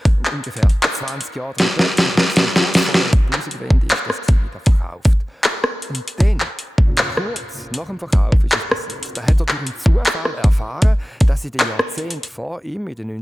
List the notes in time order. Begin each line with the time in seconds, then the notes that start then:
0.05 kick, closed hi-hat
0.25 clap
0.44 closed hi-hat
0.57 closed hi-hat
0.63 kick
0.69 closed hi-hat
0.82 clap, closed hi-hat
0.95 closed hi-hat
1.08 closed hi-hat
1.21 closed hi-hat
1.58 snare, closed hi-hat
1.79 snare
1.97 snare, closed hi-hat
2.17 snare
2.36 snare, closed hi-hat
2.56 snare
2.74 snare, open hi-hat
2.94 snare
3.13 kick, closed hi-hat
3.33 clap
3.51 closed hi-hat
3.70 kick
3.89 clap, closed hi-hat
4.10 cross-stick
4.28 kick, closed hi-hat
4.66 kick, closed hi-hat
5.05 kick, closed hi-hat
5.43 clap, closed hi-hat
5.64 cross-stick
5.82 closed hi-hat
5.95 closed hi-hat
6.08 closed hi-hat
6.20 kick, closed hi-hat
6.40 clap
6.59 closed hi-hat
6.78 kick
6.97 clap, closed hi-hat
7.17 cross-stick
7.36 closed hi-hat
7.74 closed hi-hat
8.12 kick, closed hi-hat
8.32 kick
8.51 clap, closed hi-hat
8.71 cross-stick
8.90 closed hi-hat
9.03 closed hi-hat
9.15 closed hi-hat
9.28 kick, closed hi-hat
9.48 clap
9.67 closed hi-hat
9.86 kick
10.05 clap, closed hi-hat
10.25 cross-stick
10.44 kick, closed hi-hat
10.82 kick, closed hi-hat
11.20 kick, closed hi-hat
11.59 clap, closed hi-hat
11.79 cross-stick
11.98 closed hi-hat
12.10 closed hi-hat
12.23 closed hi-hat